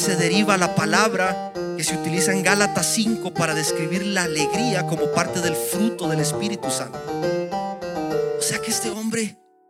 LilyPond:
<<
  \new Staff \with { instrumentName = "Harpsichord" } { \time 6/8 \key ees \major \tempo 4. = 67 bes'4. bes'4. | ees'8 bes'8 aes'16 g'16 ees'8 f'8 g'16 aes'16 | bes'8 c''8 bes'16 aes'16 g'4. | bes'2. |
c''4. bes'8. a'16 g'16 f'16 | }
  \new Staff \with { instrumentName = "Harpsichord" } { \clef bass \time 6/8 \key ees \major ees16 d16 ees16 f16 g16 aes16 bes8 g8 f8 | ees2. | f4. ees8. d16 c16 bes,16 | bes,8 f8 ees16 d16 bes,8 c8 d16 ees16 |
f8 g8 f16 ees16 d4. | }
>>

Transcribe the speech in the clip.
se deriva la palabra que se utiliza en Gálatas 5 para describir la alegría como parte del fruto del Espíritu Santo. O sea que este hombre